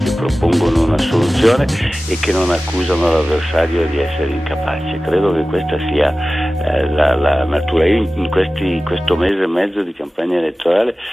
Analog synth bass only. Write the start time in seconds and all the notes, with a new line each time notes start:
0.06 G#1
0.41 D#2
0.65 G#1
0.88 G#1
1.11 G#2
1.22 F#2
1.34 C2
1.58 C2
1.69 G#2
1.81 C2
1.92 D#2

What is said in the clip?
che propongono una soluzione e che non accusano l'avversario di essere incapace. Credo che questa sia eh, la, la natura. Io in, questi- questo mese e mezzo di campagna elettorale